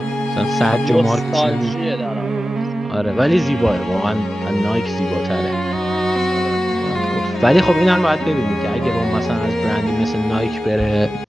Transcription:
0.01 cello C#3, viola A#3, violin G#4 G#5
1.03 viola A#3, violin F#4 F#5
2.05 cello C#3, viola G#3
2.56 viola A#3
3.03 cello F#2, viola A#3, violin C#4 A#4
3.96 viola G#3
4.41 viola F#3, violin A#4
4.85 viola C#4, violin G#4
5.29 violin F#4
5.52 violin F4
5.71 viola D#4, violin F#4 C5
6.15 viola C4
6.57 viola A#3
6.95 viola G#3, violin F4
7.36 viola F#3, violin D#4
8.20 cello F2, viola G#3, violin C#4 C#5
8.82 violin F4
9.02 viola A#3, violin F#4
9.24 violin G#4
9.44 violin A#4
9.87 cello D#2, violin G#4 F#5
10.76 cello C#2, viola G#3, violin G#4

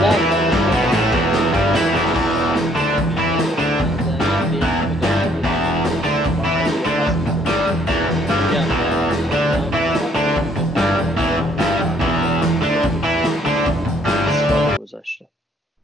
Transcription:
Already playing: overdriven electric guitar G3
0.09 fingered electric bass E2, overdriven electric guitar E3 E4, snare, ride, tambourine
0.31 ride, tambourine
0.50 fingered electric bass G1, overdriven electric guitar G2 G3, kick, snare, ride, tambourine
0.71 fingered electric bass B1, overdriven electric guitar B2 B3, kick, ride, tambourine
0.92 fingered electric bass A1, overdriven electric guitar A2 A3, snare, ride, tambourine
1.12 fingered electric bass E1, overdriven electric guitar E2 E3, kick, ride, tambourine
1.33 snare, ride, tambourine
1.53 fingered electric bass G1, overdriven electric guitar G2 G3, kick, ride, tambourine
1.73 fingered electric bass E2, overdriven electric guitar E3 E4, snare, ride, tambourine
1.93 fingered electric bass E1, overdriven electric guitar E2 E3, snare, tambourine
2.05 snare
2.14 fingered electric bass E1, overdriven electric guitar E2 E3, kick, crash
2.36 tambourine
2.55 fingered electric bass E1, overdriven electric guitar E2, snare, open hi-hat, tambourine
2.75 fingered electric bass D2, overdriven electric guitar D3 D4, tambourine
2.97 fingered electric bass E1, overdriven electric guitar E2, kick, open hi-hat, tambourine
3.17 fingered electric bass E2, overdriven electric guitar E3 E4
3.38 muted overdriven electric guitar stroke, muted fingered electric bass stroke, snare, open hi-hat, tambourine
3.58 fingered electric bass D2, overdriven electric guitar D3 D4, tambourine
3.78 fingered electric bass E1, overdriven electric guitar E2, kick, open hi-hat
3.99 fingered electric bass E1, overdriven electric guitar E2, tambourine
4.20 fingered electric bass G1, overdriven electric guitar G2 G3, snare, open hi-hat, tambourine
4.41 fingered electric bass E1, overdriven electric guitar E2, tambourine
4.61 fingered electric bass E1, overdriven electric guitar E2 E3, kick, open hi-hat, tambourine
4.82 fingered electric bass E1, overdriven electric guitar E2
5.02 fingered electric bass G1, overdriven electric guitar G2 G3, snare, open hi-hat, tambourine
5.23 fingered electric bass E1, overdriven electric guitar E2, tambourine
5.43 fingered electric bass E1, overdriven electric guitar E2 E3, kick, open hi-hat
5.64 tambourine
5.84 fingered electric bass E1, overdriven electric guitar E2, snare, open hi-hat, tambourine
6.04 fingered electric bass D2, overdriven electric guitar D3 D4, tambourine
6.24 fingered electric bass E1, overdriven electric guitar E2, kick, open hi-hat, tambourine
6.44 fingered electric bass E2, overdriven electric guitar E3 E4
6.64 muted overdriven electric guitar stroke, muted fingered electric bass stroke, snare, open hi-hat, tambourine
6.85 fingered electric bass D2, overdriven electric guitar D3 D4, tambourine
7.06 fingered electric bass E1, overdriven electric guitar E2, kick, open hi-hat
7.26 fingered electric bass E1, overdriven electric guitar E2, tambourine
7.46 fingered electric bass G1, overdriven electric guitar G2 G3, snare, open hi-hat, tambourine
7.66 fingered electric bass E1, overdriven electric guitar E2, tambourine
7.87 fingered electric bass E1, overdriven electric guitar E2 E3, kick, snare, tambourine
8.08 fingered electric bass E1, overdriven electric guitar E2, snare, tambourine
8.27 fingered electric bass G1, overdriven electric guitar G2 G3, snare, tambourine
8.39 snare
8.49 fingered electric bass E1, overdriven electric guitar E2, snare, tambourine
8.60 snare
8.69 fingered electric bass E1, overdriven electric guitar E2 E3, kick, open hi-hat
8.91 tambourine
9.10 fingered electric bass E1, overdriven electric guitar E2, snare, open hi-hat, tambourine
9.32 fingered electric bass D2, overdriven electric guitar D3 D4, tambourine
9.53 fingered electric bass E1, overdriven electric guitar E2, kick, open hi-hat, tambourine
9.73 fingered electric bass E2, overdriven electric guitar E3 E4
9.94 muted overdriven electric guitar stroke, muted fingered electric bass stroke, snare, open hi-hat, tambourine
10.15 fingered electric bass D2, overdriven electric guitar D3 D4, tambourine
10.36 fingered electric bass E1, overdriven electric guitar E2, kick, open hi-hat
10.56 fingered electric bass E1, overdriven electric guitar E2, tambourine
10.75 fingered electric bass G1, overdriven electric guitar G2 G3, snare, open hi-hat, tambourine
10.97 fingered electric bass E1, overdriven electric guitar E2, tambourine
11.17 fingered electric bass E1, overdriven electric guitar E2 E3, kick, open hi-hat, tambourine
11.38 fingered electric bass E1, overdriven electric guitar E2
11.58 fingered electric bass G1, overdriven electric guitar G2 G3, snare, open hi-hat, tambourine
11.79 fingered electric bass E1, overdriven electric guitar E2, tambourine
12.00 fingered electric bass E1, overdriven electric guitar E2 E3, kick, open hi-hat
12.23 tambourine
12.42 fingered electric bass E1, overdriven electric guitar E2, snare, open hi-hat, tambourine
12.61 fingered electric bass D2, overdriven electric guitar D3 D4, tambourine
12.83 fingered electric bass E1, overdriven electric guitar E2, kick, open hi-hat, tambourine
13.03 fingered electric bass E2, overdriven electric guitar E3 E4
13.24 muted overdriven electric guitar stroke, muted fingered electric bass stroke, snare, open hi-hat, tambourine
13.45 fingered electric bass D2, overdriven electric guitar D3 D4, tambourine
13.65 fingered electric bass E1, overdriven electric guitar E2, kick, open hi-hat, tambourine
13.86 fingered electric bass E1, overdriven electric guitar E2, tambourine
14.06 fingered electric bass G1, overdriven electric guitar G2 G3, snare, open hi-hat, tambourine
14.26 fingered electric bass D2, overdriven electric guitar D3 D4
14.30 tambourine
14.49 kick, open hi-hat, tambourine
14.67 fingered electric bass G1, overdriven electric guitar G2 G3

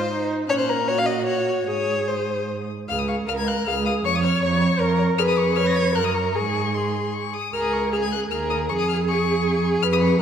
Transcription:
Already playing: viola F4, violin C5
0.12 viola D#4
0.49 cello A#2, viola C#4, violin C#5 F#6
0.59 violin C5
0.69 violin A#4
0.88 viola F#4, violin C#5 F#6
0.98 violin F5
1.06 violin D#5
1.27 violin C#5 F#6
1.47 violin F6
1.67 cello G#2, viola G#4, violin C#5 D#6
2.07 violin C5 D#6
2.88 cello C#2, viola G#4, violin F5 F6
2.99 violin D#6
3.08 violin F5 C#6
3.27 cello C#2, viola A#4, violin F5 F6
3.38 violin G#6
3.46 violin F5 F#6
3.67 cello C#2, viola G#4, violin F5 F6
3.86 violin F5 D#6
4.04 cello F2, viola C#5, violin C#5 C#6
4.15 violin D#6
4.23 violin C#5 F6
4.42 cello F2, violin C#5 C#6
4.61 violin C#5
4.79 cello F2, viola A#4, violin C#5
4.98 violin C#5
5.17 cello F2, viola G#4, violin B4 F6
5.29 violin D#6
5.38 violin C#6
5.56 violin B4 F6, viola C#5
5.66 violin A#6
5.76 violin G#6
5.95 cello F#2, violin A#4 F#6, viola A#4
6.05 violin D#6
6.14 violin C#6
6.34 cello G#2, viola G#4, violin G#4 C#6
6.74 violin G#4 C6
7.14 violin C#6
7.34 violin D#6
7.53 cello C#2, violin G#4 F6, viola A#4
7.63 violin D#6
7.73 violin C#6
7.92 violin G#4 F6, viola G#4
8.03 violin G#6
8.12 violin F#6
8.31 cello D#2, violin G#4 F6, viola A#4
8.50 violin D#6
8.69 cello F2, violin G#4 C#6, viola G#4
8.79 violin D#6
8.89 violin F6
9.07 violin G#4 C#6
9.82 cello F2, violin B4 F6
9.93 violin D#6
10.01 violin C#6

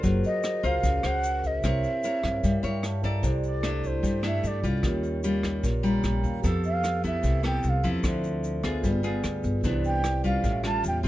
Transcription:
Already playing: nylon-string guitar F4 A#4 C5
0.01 upright bass F#1, nylon-string guitar F#3, vibraphone F#4 G#4 A#4, kick, closed hi-hat, shaker
0.07 vibraphone C5
0.24 bansuri D#5, closed hi-hat, shaker
0.44 cross-stick, closed hi-hat, shaker
0.63 upright bass C#2, nylon-string guitar F4 A#4 C5, bansuri F5, kick, closed hi-hat, shaker
0.83 upright bass C#2, nylon-string guitar C#3, kick, closed hi-hat, shaker
1.03 upright bass C#2, nylon-string guitar A#4 C5, bansuri F#5, cross-stick, closed hi-hat, shaker
1.23 closed hi-hat, shaker
1.44 bansuri D#5, kick, closed hi-hat, shaker
1.60 upright bass C2, nylon-string guitar C4 E4, vibraphone E4 G4, bansuri E5, kick, cross-stick, closed hi-hat, shaker
1.65 vibraphone A#4 C#5, nylon-string guitar A#4 C#5
1.84 closed hi-hat, shaker
2.03 nylon-string guitar E4 A#4 C#5, closed hi-hat, shaker
2.24 upright bass G2, kick, cross-stick, closed hi-hat, shaker
2.43 upright bass G2, nylon-string guitar G3, vibraphone E5, kick, closed hi-hat, shaker
2.63 upright bass G2, nylon-string guitar E4 A#4 C#5, vibraphone G5, closed hi-hat, shaker
2.83 vibraphone A5, cross-stick, closed hi-hat, shaker
3.03 nylon-string guitar E4 A4 D5, vibraphone A#5, kick, closed hi-hat, shaker
3.21 upright bass C2, nylon-string guitar C3, vibraphone E4 G4 A4, kick, closed hi-hat, shaker
3.26 vibraphone D5
3.43 bansuri D5, closed hi-hat, shaker
3.63 nylon-string guitar A3 D4 E4, cross-stick, closed hi-hat, shaker
3.83 bansuri C5, kick, closed hi-hat, shaker
4.03 upright bass G2, nylon-string guitar G3, kick, closed hi-hat, shaker
4.23 nylon-string guitar A3 D4 E4, bansuri E5, cross-stick, closed hi-hat, shaker
4.43 upright bass G2, closed hi-hat, shaker
4.47 bansuri D5
4.63 upright bass C2, nylon-string guitar G3 C#4 F4, kick, closed hi-hat, shaker
4.80 upright bass D#2, nylon-string guitar D#3, vibraphone F4 G4, kick, cross-stick, closed hi-hat, shaker
4.84 vibraphone A#4 C#5
5.03 closed hi-hat, shaker
5.23 nylon-string guitar G3 C#4 F4, closed hi-hat, shaker
5.43 kick, cross-stick, shaker
5.63 upright bass A#1, nylon-string guitar A#2, kick, closed hi-hat, shaker
5.83 nylon-string guitar G3 C#4 F4, vibraphone A#5, closed hi-hat, shaker
6.04 upright bass A#1, vibraphone G5, cross-stick, closed hi-hat, shaker
6.23 upright bass D#2, vibraphone F5, kick, closed hi-hat, shaker
6.41 upright bass F2, nylon-string guitar F3 B3 A4, vibraphone G4 A4 B4, kick, closed hi-hat, shaker
6.46 vibraphone E6
6.64 bansuri F5, closed hi-hat, shaker
6.84 cross-stick, closed hi-hat, shaker
7.04 nylon-string guitar B3 E4 A4, bansuri E5, kick, closed hi-hat, shaker
7.23 upright bass C2, nylon-string guitar C3, kick, closed hi-hat, shaker
7.43 nylon-string guitar B3 E4 A4, bansuri G5, cross-stick, closed hi-hat, shaker
7.63 upright bass C2, closed hi-hat, shaker
7.69 bansuri F5
7.84 upright bass E2, nylon-string guitar F3 C4 E4, kick, closed hi-hat, shaker
8.03 upright bass D2, nylon-string guitar D3, vibraphone A4 C5, kick, cross-stick, closed hi-hat, shaker
8.07 vibraphone E5
8.24 closed hi-hat, shaker
8.44 closed hi-hat, shaker
8.63 nylon-string guitar B3 F4 G#4, kick, cross-stick, closed hi-hat, shaker
8.80 upright bass G1, nylon-string guitar G3, vibraphone F4 G#4 B4, kick, closed hi-hat, shaker
8.86 vibraphone D5
9.03 nylon-string guitar B3 F4 G#4, closed hi-hat, shaker
9.24 upright bass D2, cross-stick, closed hi-hat, shaker
9.43 upright bass G1, kick, closed hi-hat, shaker
9.61 upright bass C2, nylon-string guitar C3 E3 B3 D4, vibraphone E4 G4, kick, closed hi-hat, shaker
9.65 vibraphone B4 D5
9.84 bansuri G5, closed hi-hat, shaker
10.04 cross-stick, closed hi-hat, shaker
10.24 nylon-string guitar G3 C#4 F4, bansuri F5, kick, closed hi-hat, shaker
10.41 upright bass A1, nylon-string guitar A2, vibraphone F4 G4 C#5, kick, closed hi-hat, shaker
10.47 vibraphone E5
10.63 nylon-string guitar G3 C#4 F4, bansuri A5, cross-stick, closed hi-hat, shaker
10.83 upright bass E2, closed hi-hat, shaker
10.88 bansuri G5
11.03 upright bass A1, nylon-string guitar G3 C4 F4, kick, closed hi-hat, shaker

